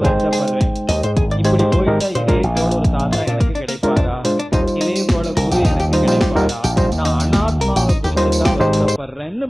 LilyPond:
<<
  \new Staff \with { instrumentName = "Clean electric guitar" } { \time 4/4 \key ees \major \tempo 4 = 107 aes'16 r16 aes'16 r8. ees''16 c''16 aes'16 d''16 aes'16 r16 c''16 r8 c''16 | bes16 r16 bes16 r8. f'16 d'16 bes16 d'16 bes16 r16 d'16 r8 d'16 | ees'16 r16 ees'16 r8. bes'16 g'16 ees'16 g'16 ees'16 r16 g'16 r8 g'16 | ees'16 r16 ees'16 r8. bes'16 g'16 ees'16 g'16 ees'16 r16 g'16 r8 c''16 | }
  \new Staff \with { instrumentName = "Reed electric piano" } { \time 4/4 \key ees \major <aes ees' c'' g''>2~ <aes ees' c'' g''>8 <aes ees' g' c''>16 <aes ees' g' c''>8 <aes ees' g' bes'>16 r8 | <aes d' f' bes'>16 r2 r8 <aes d' f' bes'>16 r8 <aes d' f' c''>16 r16 | <g ees' f' c''>2~ <g ees' f' c''>8 <g ees' f' c''>16 <g ees' f' c''>8 <g ees' f' bes'>16 r8 | <g ees' f' c''>16 r2 r16 <g ees' f' c''>8. <aes ees' g' c''>8. | }
  \new Staff \with { instrumentName = "Slap bass" } { \clef bass \time 4/4 \key ees \major aes,,16 r4 r16 ees,16 aes,16 aes,,8. aes,16 r16 aes,,16 r16 bes,16~ | bes,16 bes,,4~ bes,,16 aes,16 bes,16 r4 f,16 r8. | ees,16 r4 r16 c,16 bes,,16 ees,8. bes,,16 r16 ees,16 r16 bes,,16~ | bes,,16 ees,4~ ees,16 c,16 bes,,16 r16 ees,8. r16 aes,,8 aes,16 | }
  \new DrumStaff \with { instrumentName = "Drums" } \drummode { \time 4/4 <hh bd>16 hh16 hho16 hh16 <hh bd>16 hh16 hho16 hh16 <hh bd>16 hh16 hho16 hh16 <hh bd>8 hho16 hh16 | <hh bd>16 hh16 hho16 hh16 <hh bd>16 hh16 hho16 hh16 <hh bd>16 hh16 hho16 hh16 <hh bd>8 hho16 hh16 | <hh bd tamb>16 <hh tamb>16 hho16 <hh tamb>16 <hh bd sn tamb>16 <hh tamb>16 hho16 <hh tamb>16 <hh bd tamb>16 <hh tamb>16 hho16 <hh tamb>16 <hh bd sn tamb>16 tamb16 hho16 <hh tamb>16 | <hh bd tamb>16 <hh tamb>16 hho16 <hh tamb>16 <hh bd sn tamb>16 <hh tamb>16 hho16 <hh tamb>16 <hh bd tamb>16 <hh tamb>16 hho16 <hh tamb>16 <hh bd sn tamb>16 tamb16 hho16 <hh tamb>16 | }
>>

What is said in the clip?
வருத்தப்படுறேன். இப்படி போயிட்டா இதே போல ஒரு தாத்தா எனக்கு கிடைப்பாரா? இதே போல குரு எனக்கு கிடைப்பாரா? நான் அனாத்மாவை குறிச்சு தான் வருத்தப்படுறேன்னு